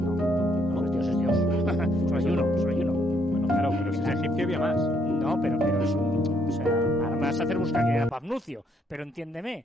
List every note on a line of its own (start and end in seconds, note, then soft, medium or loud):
0.00 1.26 F2 medium
0.00 0.39 G#3 soft
0.00 0.21 C4 soft
0.00 0.03 G#4 soft
0.00 0.32 G#4 soft
0.00 0.21 F5 medium
0.19 0.50 C4 soft
0.19 1.29 D#5 medium
0.39 0.68 G#3 soft
0.57 0.86 C4 soft
0.75 1.04 G#4 soft
0.93 1.22 C4 soft
1.12 1.41 G#3 soft
1.29 3.46 F2 medium
1.29 2.37 D5 medium
1.48 1.76 G#4 soft
1.65 1.94 C4 soft
1.83 2.12 G#3 soft
2.01 2.30 C4 soft
2.20 2.49 G#4 soft
2.37 2.68 C4 soft
2.37 3.50 C5 medium
2.57 2.86 G#3 soft
2.76 3.06 C4 soft
2.94 3.24 G#4 soft
3.13 3.43 C4 soft
3.32 3.50 G#3 soft
3.50 5.58 G2 medium
3.50 4.57 F5 medium
3.69 3.98 D#4 soft
3.87 4.15 A#3 medium
4.06 4.33 D#3 soft
4.23 4.50 A#3 soft
4.41 4.68 D#4 medium
4.57 4.85 A#3 medium
4.57 5.61 D#5 medium
4.76 5.03 D#3 medium
4.94 5.21 A#3 soft
5.10 5.38 D#4 medium
5.28 5.55 A#3 soft
5.46 5.73 D#3 medium
5.61 7.72 G2 medium
5.61 6.66 D5 medium
5.80 6.07 D#4 medium
5.98 6.25 A#3 medium
6.15 6.42 D#3 medium
6.31 6.59 A#3 medium
6.49 6.77 D#4 medium
6.65 6.95 A#3 medium
6.65 7.75 A#4 medium
6.86 7.14 D#3 medium
7.04 7.32 A#3 medium
7.22 7.51 D#4 medium
7.39 7.68 A#3 medium
7.58 7.76 D#3 medium
7.75 8.09 A#2 medium
7.75 8.09 F5 loud
7.94 8.09 A#4 medium